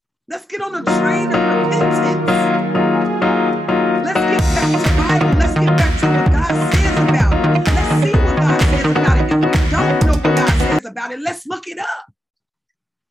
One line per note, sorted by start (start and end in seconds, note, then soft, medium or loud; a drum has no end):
0.64 4.35 D#3 medium
0.64 4.35 F#3 medium
0.64 4.35 A#3 medium
0.64 4.35 F4 medium
0.64 2.49 A#4 medium
0.87 1.13 F#3 medium
0.87 1.13 A#3 medium
0.87 1.13 D#4 medium
0.87 1.13 F4 medium
1.34 1.60 F#3 medium
1.34 1.60 A#3 medium
1.34 1.60 D#4 medium
1.34 1.60 F4 loud
1.80 2.07 F#3 medium
1.80 2.07 A#3 medium
1.80 2.07 D#4 medium
1.80 2.07 F4 medium
2.28 2.54 F#3 medium
2.28 2.54 A#3 medium
2.28 2.54 D#4 medium
2.28 2.54 F4 loud
2.52 4.37 G#4 medium
2.75 3.00 F#3 medium
2.75 3.00 A#3 medium
2.75 3.01 D#4 medium
2.75 3.01 F4 medium
3.21 3.47 F#3 medium
3.21 3.47 A#3 medium
3.21 3.47 D#4 medium
3.21 3.48 F4 medium
3.68 3.94 F#3 medium
3.68 3.94 A#3 medium
3.68 3.94 D#4 medium
3.68 3.94 F4 medium
4.15 4.37 F#3 loud
4.15 4.37 A#3 medium
4.15 4.37 D#4 medium
4.15 4.39 F#4 loud
4.39 4.54 D#2 loud
4.39 4.58 F#3 medium
4.39 4.58 A#3 medium
4.39 4.47 D#4 medium
4.39 4.58 D#4 medium
4.39 4.58 F4 medium
4.39 kick loud
4.39 crash medium
4.62 4.78 D#3 loud
4.62 muted clean electric guitar stroke soft
4.74 5.00 F#3 medium
4.74 5.00 A#3 medium
4.74 5.00 D#4 medium
4.74 4.82 F4 medium
4.74 5.00 F4 medium
4.86 5.01 D#2 medium
4.86 kick loud
4.86 snare medium
4.86 clap loud
4.97 5.06 D#4 medium
5.09 5.17 D#3 loud
5.09 muted clean electric guitar stroke soft
5.21 5.28 D#3 loud
5.21 5.47 F#3 medium
5.21 5.47 A#3 medium
5.21 5.47 D#4 medium
5.21 5.47 F4 loud
5.21 5.29 F#4 medium
5.32 5.48 D#2 loud
5.32 kick loud
5.44 5.53 D#4 medium
5.56 5.81 D#3 loud
5.56 muted clean electric guitar stroke soft
5.67 5.87 F#3 medium
5.67 5.87 A#3 medium
5.67 5.87 D#4 medium
5.67 5.76 F4 medium
5.67 5.87 F4 medium
5.79 5.95 D#2 loud
5.79 5.88 D#4 medium
5.79 kick loud
5.79 snare medium
5.79 clap loud
6.02 6.18 D#3 loud
6.02 6.28 F#3 medium
6.02 6.28 A#3 medium
6.02 6.29 D#4 medium
6.02 6.29 F#4 medium
6.02 muted clean electric guitar stroke soft
6.14 6.23 C#4 medium
6.26 6.41 D#2 loud
6.26 kick loud
6.38 muted clean electric guitar stroke soft
6.49 6.65 D#3 medium
6.49 6.69 F#3 medium
6.49 6.69 A#3 medium
6.49 6.69 D#4 medium
6.49 6.58 D#4 medium
6.49 6.69 F4 loud
6.61 6.70 F4 medium
6.73 6.88 D#2 loud
6.73 kick medium
6.73 snare medium
6.73 clap loud
6.84 7.10 F#3 medium
6.84 7.11 A#3 medium
6.84 7.11 D#4 medium
6.84 6.93 D#4 medium
6.84 7.11 F4 medium
6.97 7.04 D#3 loud
6.97 muted clean electric guitar stroke soft
7.08 7.16 D#3 medium
7.08 7.17 F#4 medium
7.20 7.35 D#2 loud
7.20 kick loud
7.31 7.51 F#3 medium
7.31 7.51 A#3 medium
7.31 7.51 D#4 medium
7.31 7.40 D#4 medium
7.31 7.51 F4 medium
7.43 7.59 D#3 medium
7.43 muted clean electric guitar stroke soft
7.55 7.64 F4 medium
7.67 7.82 D#2 loud
7.67 7.93 F#3 medium
7.67 7.93 A#3 medium
7.67 7.93 D#4 medium
7.67 7.76 D#4 medium
7.67 7.93 G#4 medium
7.67 kick loud
7.67 snare medium
7.67 clap loud
7.90 8.06 D#3 loud
7.90 muted clean electric guitar stroke soft
8.02 8.11 C#4 medium
8.13 8.29 D#2 loud
8.13 8.33 B3 medium
8.13 8.23 B3 medium
8.13 8.33 C#4 medium
8.13 8.33 D#4 medium
8.13 8.33 F#4 loud
8.13 kick loud
8.37 8.52 D#3 medium
8.37 muted clean electric guitar stroke soft
8.49 8.75 B3 medium
8.49 8.75 C#4 medium
8.49 8.75 D#4 medium
8.49 8.58 D#4 medium
8.49 8.75 F#4 medium
8.61 8.76 D#2 loud
8.61 kick loud
8.61 snare loud
8.61 clap loud
8.73 8.81 C#4 medium
8.84 8.92 D#3 loud
8.84 muted clean electric guitar stroke soft
8.95 9.03 D#3 medium
8.95 9.21 B3 medium
8.95 9.21 C#4 medium
8.95 9.22 D#4 medium
8.95 9.22 F#4 loud
8.95 9.04 F#4 medium
9.07 9.23 D#2 loud
9.07 kick loud
9.19 9.28 D#4 medium
9.31 9.46 D#3 loud
9.31 muted clean electric guitar stroke soft
9.42 9.62 B3 medium
9.42 9.62 C#4 medium
9.42 9.62 D#4 medium
9.42 9.51 F#4 medium
9.42 9.62 F#4 medium
9.54 9.79 D#2 loud
9.54 9.63 D#4 medium
9.54 kick loud
9.54 snare medium
9.54 clap loud
9.77 9.93 D#3 loud
9.77 10.03 B3 medium
9.77 10.03 C#4 medium
9.77 10.04 D#4 medium
9.77 10.04 F#4 medium
9.77 muted clean electric guitar stroke soft
9.90 9.98 C#4 medium
10.01 10.16 D#2 loud
10.01 kick loud
10.01 closed hi-hat medium
10.13 muted clean electric guitar stroke soft
10.13 closed hi-hat soft
10.24 10.40 D#3 medium
10.24 10.44 B3 medium
10.24 10.44 C#4 medium
10.24 10.44 D#4 medium
10.24 10.33 D#4 medium
10.24 10.44 F#4 loud
10.36 10.45 B3 medium
10.36 closed hi-hat medium
10.48 10.63 D#2 loud
10.48 kick loud
10.48 snare medium
10.48 clap loud
10.48 closed hi-hat medium
10.60 10.79 B3 medium
10.60 10.68 B3 medium
10.60 10.79 C#4 medium
10.60 10.79 D#4 medium
10.60 10.79 F#4 medium
10.60 closed hi-hat medium
10.72 10.79 D#3 medium
10.72 muted clean electric guitar stroke soft